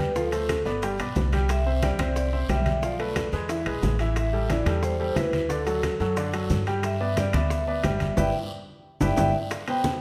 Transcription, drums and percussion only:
0.00 high bongo
0.16 high bongo, high conga, long guiro, maracas
0.32 high bongo, high conga, high timbale, maracas
0.49 high bongo, high conga, high timbale, short guiro, maracas
0.65 high bongo, high conga, short guiro, maracas
0.82 high bongo, high conga, high timbale, long guiro, maracas
0.99 high conga, high timbale, maracas
1.16 high bongo, low bongo, high conga, low timbale, short guiro, maracas
1.32 high bongo, high conga, high timbale, short guiro, maracas
1.49 high bongo, high conga, high timbale, long guiro, maracas
1.66 high bongo, high conga
1.82 high bongo, high conga, high timbale, short guiro, maracas
1.99 high bongo, high conga, high timbale, short guiro, maracas
2.16 high bongo, high conga, long guiro, maracas
2.33 high conga
2.49 high bongo, low bongo, high conga, high timbale, low timbale, short guiro, maracas
2.66 high bongo, high conga, high timbale, short guiro, maracas
2.82 high bongo, high conga, long guiro, maracas
3.00 high bongo, high conga, high timbale
3.16 high bongo, high conga, high timbale, short guiro, maracas
3.32 high bongo, high conga, short guiro, maracas
3.49 high bongo, high conga, high timbale, long guiro, maracas
3.66 high conga, high timbale
3.83 high bongo, low bongo, high conga, low timbale, short guiro, maracas
3.99 high bongo, high timbale, short guiro, maracas
4.16 high bongo, high conga, high timbale, long guiro, maracas
4.33 high bongo, high conga
4.50 high bongo, high conga, high timbale, short guiro, maracas
4.66 high bongo, high conga, high timbale, short guiro, maracas
4.83 high bongo, high conga, long guiro, maracas
5.00 high conga
5.16 high bongo, low bongo, high conga, high timbale, low timbale, short guiro, maracas
5.33 high bongo, high conga, high timbale, short guiro, maracas
5.50 high bongo, high conga, long guiro, maracas
5.67 high bongo, high conga, high timbale, maracas
5.83 high bongo, high conga, high timbale, short guiro, maracas
6.00 high bongo, high conga, short guiro, maracas
6.17 high bongo, high conga, high timbale, long guiro, maracas
6.33 high conga, high timbale, maracas
6.50 high bongo, low bongo, high conga, short guiro, maracas
6.67 high bongo, high timbale, short guiro, maracas
6.83 high bongo, high conga, high timbale, long guiro, maracas
7.01 high bongo, high conga
7.17 high bongo, high conga, high timbale, short guiro, maracas
7.33 high bongo, high conga, high timbale, short guiro, maracas
7.50 high bongo, high conga, long guiro, maracas
7.68 high conga
7.84 high bongo, low bongo, high conga, high timbale, low timbale, short guiro, maracas
8.00 high bongo, high conga, high timbale, short guiro, maracas
8.17 low bongo, high conga, high timbale, long guiro, maracas
9.01 low bongo, high conga, high timbale, long guiro, maracas
9.17 low bongo, high conga, high timbale, long guiro, maracas
9.51 high bongo, high conga, high timbale, long guiro, maracas
9.68 high conga, high timbale, maracas
9.84 high bongo, high conga, low timbale, short guiro, maracas

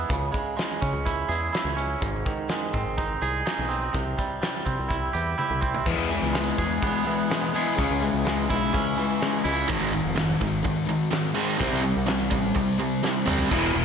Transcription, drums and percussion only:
0.10 kick, closed hi-hat
0.34 kick, closed hi-hat
0.59 snare, closed hi-hat
0.82 kick, closed hi-hat
1.07 kick, closed hi-hat
1.31 closed hi-hat
1.54 snare, closed hi-hat
1.78 closed hi-hat
2.02 kick, closed hi-hat
2.26 kick, closed hi-hat
2.49 snare, closed hi-hat
2.73 kick, closed hi-hat
2.98 kick, closed hi-hat
3.22 closed hi-hat
3.47 snare, closed hi-hat
3.71 closed hi-hat
3.94 kick, closed hi-hat
4.19 kick, closed hi-hat
4.43 snare, closed hi-hat
4.66 kick, closed hi-hat
4.91 kick, closed hi-hat
5.15 closed hi-hat
5.39 high tom
5.62 kick
5.74 floor tom
5.86 kick, crash
6.35 snare, open hi-hat
6.58 kick, snare
6.83 kick, open hi-hat
7.31 snare, open hi-hat
7.78 kick, open hi-hat
8.26 snare, open hi-hat
8.50 kick
8.74 kick, open hi-hat
9.22 snare, open hi-hat
9.70 kick, open hi-hat
10.17 snare, open hi-hat
10.41 kick, snare
10.64 kick, open hi-hat
11.13 snare, open hi-hat
11.61 kick, open hi-hat
12.08 snare, open hi-hat
12.32 kick
12.56 kick, open hi-hat
13.04 snare
13.28 mid tom
13.38 floor tom
13.51 kick, crash
13.76 crash

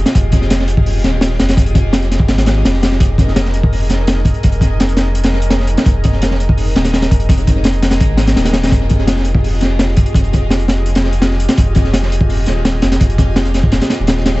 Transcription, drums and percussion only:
0.06 snare, closed hi-hat
0.15 kick, closed hi-hat
0.32 kick, closed hi-hat
0.42 snare
0.50 snare, closed hi-hat
0.59 snare
0.68 closed hi-hat
0.77 kick
0.86 open hi-hat
1.04 snare, closed hi-hat
1.21 snare, closed hi-hat
1.31 snare
1.39 snare, closed hi-hat
1.49 snare, closed hi-hat
1.57 kick, closed hi-hat
1.66 closed hi-hat
1.75 kick, closed hi-hat
1.93 snare, closed hi-hat
2.03 closed hi-hat
2.11 snare, closed hi-hat
2.20 kick
2.28 snare, closed hi-hat
2.38 snare, closed hi-hat
2.46 snare, closed hi-hat
2.65 snare, closed hi-hat
2.74 snare
2.83 snare, closed hi-hat
2.92 snare
3.00 kick, closed hi-hat
3.18 kick, closed hi-hat
3.28 snare
3.36 snare, closed hi-hat
3.45 snare
3.54 closed hi-hat
3.63 kick
3.73 open hi-hat
3.90 snare, closed hi-hat
4.07 snare, closed hi-hat
4.16 snare
4.25 kick, closed hi-hat
4.34 closed hi-hat
4.43 kick, closed hi-hat
4.52 closed hi-hat
4.61 kick, closed hi-hat
4.80 snare, closed hi-hat
4.89 closed hi-hat
4.97 snare, closed hi-hat
5.15 closed hi-hat
5.23 snare, closed hi-hat
5.33 snare
5.42 closed hi-hat
5.50 snare, closed hi-hat
5.60 snare
5.67 closed hi-hat
5.77 snare, closed hi-hat
5.86 kick, closed hi-hat
6.04 kick, closed hi-hat
6.13 snare
6.22 snare, closed hi-hat
6.31 snare
6.40 closed hi-hat
6.49 kick
6.57 open hi-hat
6.76 snare, closed hi-hat
6.84 snare, closed hi-hat
6.93 snare, closed hi-hat
7.02 snare, closed hi-hat
7.11 kick, closed hi-hat
7.20 closed hi-hat
7.29 kick, closed hi-hat
7.37 closed hi-hat
7.47 kick, closed hi-hat
7.64 snare, closed hi-hat
7.73 closed hi-hat
7.83 snare, closed hi-hat
7.91 snare, closed hi-hat
8.00 kick, closed hi-hat
8.17 snare, closed hi-hat
8.27 snare, closed hi-hat
8.36 snare, closed hi-hat
8.45 snare, closed hi-hat
8.53 snare, closed hi-hat
8.63 snare, closed hi-hat
8.67 snare, closed hi-hat
8.72 kick, closed hi-hat
8.89 kick, closed hi-hat
8.99 snare
9.07 snare, closed hi-hat
9.16 snare
9.25 closed hi-hat
9.35 kick
9.44 open hi-hat
9.61 snare, closed hi-hat
9.79 snare, closed hi-hat
9.88 snare
9.97 kick, closed hi-hat
10.06 closed hi-hat
10.14 kick, closed hi-hat
10.24 closed hi-hat
10.33 kick, closed hi-hat
10.50 snare, closed hi-hat
10.59 closed hi-hat
10.68 snare, closed hi-hat
10.86 closed hi-hat
10.95 snare, closed hi-hat
11.04 snare
11.13 closed hi-hat
11.22 snare, closed hi-hat
11.31 snare
11.40 closed hi-hat
11.49 snare, closed hi-hat
11.57 kick, closed hi-hat
11.75 kick, closed hi-hat
11.84 snare
11.93 snare, closed hi-hat
12.03 snare
12.12 closed hi-hat
12.21 kick
12.30 open hi-hat
12.46 snare, closed hi-hat
12.65 snare, closed hi-hat
12.74 snare
12.82 snare, closed hi-hat
12.92 snare, closed hi-hat
13.01 kick, closed hi-hat
13.10 closed hi-hat
13.18 kick, closed hi-hat
13.36 snare, closed hi-hat
13.45 closed hi-hat
13.54 snare, closed hi-hat
13.63 kick
13.72 snare, closed hi-hat
13.81 snare, closed hi-hat
13.90 snare, closed hi-hat
14.07 snare, closed hi-hat
14.17 snare
14.26 snare, closed hi-hat
14.35 snare

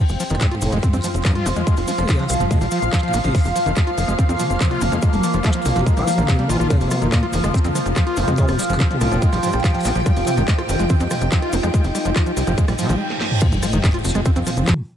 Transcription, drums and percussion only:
0.09 open hi-hat, cabasa
0.20 open hi-hat, cabasa
0.29 closed hi-hat, cabasa
0.41 kick, clap, closed hi-hat, cabasa
0.51 closed hi-hat
0.61 open hi-hat, cabasa
0.72 closed hi-hat, cabasa
0.83 kick, closed hi-hat, cabasa
0.93 closed hi-hat, cabasa
1.04 open hi-hat, cabasa
1.14 closed hi-hat, cabasa
1.25 kick, clap, closed hi-hat, cabasa
1.35 closed hi-hat
1.46 open hi-hat, cabasa
1.56 closed hi-hat, cabasa
1.67 kick, closed hi-hat, cabasa
1.77 open hi-hat, cabasa
1.88 open hi-hat, cabasa
1.98 closed hi-hat, cabasa
2.08 kick, clap, closed hi-hat, cabasa
2.19 closed hi-hat
2.29 open hi-hat, cabasa
2.40 closed hi-hat, cabasa
2.51 kick, closed hi-hat, cabasa
2.61 open hi-hat, cabasa
2.71 open hi-hat, cabasa
2.82 closed hi-hat, cabasa
2.93 kick, clap, closed hi-hat, cabasa
3.03 closed hi-hat
3.13 open hi-hat, cabasa
3.24 closed hi-hat, cabasa
3.35 kick, closed hi-hat, cabasa
3.45 open hi-hat, cabasa
3.56 open hi-hat, cabasa
3.66 closed hi-hat, cabasa
3.76 kick, clap, closed hi-hat, cabasa
3.87 closed hi-hat
3.98 open hi-hat, cabasa
4.08 closed hi-hat, cabasa
4.19 kick, closed hi-hat, cabasa
4.29 closed hi-hat, cabasa
4.39 open hi-hat, cabasa
4.50 closed hi-hat, cabasa
4.60 kick, clap, closed hi-hat, cabasa
4.71 closed hi-hat
4.81 open hi-hat, cabasa
4.92 closed hi-hat, cabasa
5.02 kick, closed hi-hat, cabasa
5.13 open hi-hat, cabasa
5.23 open hi-hat, cabasa
5.33 closed hi-hat, cabasa
5.44 kick, clap, closed hi-hat, cabasa
5.55 closed hi-hat
5.65 open hi-hat, cabasa
5.76 closed hi-hat, cabasa
5.86 kick, closed hi-hat, cabasa
5.97 open hi-hat, cabasa
6.07 open hi-hat, cabasa
6.18 closed hi-hat, cabasa
6.28 kick, clap, closed hi-hat, cabasa
6.39 closed hi-hat
6.49 open hi-hat, cabasa
6.60 closed hi-hat, cabasa
6.70 kick, cross-stick, closed hi-hat, cabasa
6.81 open hi-hat, cabasa
6.91 cross-stick, open hi-hat, cabasa
7.02 closed hi-hat, cabasa
7.12 kick, clap, closed hi-hat, cabasa
7.23 cross-stick, closed hi-hat
7.33 open hi-hat, cabasa
7.44 cross-stick, closed hi-hat, cabasa
7.54 kick, closed hi-hat, cabasa
7.65 closed hi-hat, cabasa
7.75 cross-stick, open hi-hat, cabasa
7.86 closed hi-hat, cabasa
7.96 kick, cross-stick, clap, closed hi-hat, cabasa
8.07 closed hi-hat
8.16 open hi-hat, cabasa
8.28 cross-stick, closed hi-hat, cabasa
8.38 kick, closed hi-hat, cabasa
8.48 cross-stick, open hi-hat, cabasa
8.59 open hi-hat, cabasa
8.70 closed hi-hat, cabasa
8.80 kick, cross-stick, clap, closed hi-hat, cabasa
8.91 closed hi-hat
9.01 cross-stick, open hi-hat, cabasa
9.12 closed hi-hat, cabasa
9.22 kick, closed hi-hat, cabasa
9.33 cross-stick, open hi-hat, cabasa
9.43 open hi-hat, cabasa
9.52 cross-stick, closed hi-hat, cabasa
9.64 kick, clap, closed hi-hat, cabasa
9.75 closed hi-hat
9.85 cross-stick, open hi-hat, cabasa
9.95 closed hi-hat, cabasa
10.06 kick, cross-stick, closed hi-hat, cabasa
10.16 open hi-hat, cabasa
10.27 open hi-hat, cabasa
10.37 cross-stick, closed hi-hat, cabasa
10.48 kick, clap, closed hi-hat, cabasa
10.58 cross-stick, closed hi-hat
10.69 open hi-hat, cabasa
10.79 closed hi-hat, cabasa
10.89 kick, cross-stick, closed hi-hat, cabasa
11.00 closed hi-hat, cabasa
11.11 cross-stick, open hi-hat, cabasa
11.21 closed hi-hat, cabasa
11.32 kick, clap, closed hi-hat, cabasa
11.42 cross-stick, closed hi-hat
11.53 open hi-hat, cabasa
11.63 cross-stick, closed hi-hat, cabasa
11.74 kick, closed hi-hat, cabasa
11.84 open hi-hat, cabasa
11.95 cross-stick, open hi-hat, cabasa
12.05 closed hi-hat, cabasa
12.16 kick, cross-stick, clap, closed hi-hat, cabasa
12.26 closed hi-hat, cabasa
12.37 open hi-hat, cabasa
12.47 cross-stick, closed hi-hat, cabasa
12.58 kick, closed hi-hat, cabasa
12.68 cross-stick, open hi-hat, cabasa
12.78 open hi-hat, cabasa
12.89 closed hi-hat, cabasa
13.10 snare
13.21 snare
13.31 mid tom
13.41 kick, cross-stick, closed hi-hat, crash, cabasa
13.52 closed hi-hat, cabasa
13.63 cross-stick, open hi-hat, cabasa
13.72 closed hi-hat, cabasa
13.84 kick, clap, closed hi-hat, cabasa
13.94 cross-stick, closed hi-hat
14.04 open hi-hat, cabasa
14.15 cross-stick, closed hi-hat, cabasa
14.25 kick, closed hi-hat, cabasa
14.36 closed hi-hat, cabasa
14.47 cross-stick, open hi-hat, cabasa
14.57 closed hi-hat, cabasa
14.68 kick, cross-stick, clap, closed hi-hat, cabasa

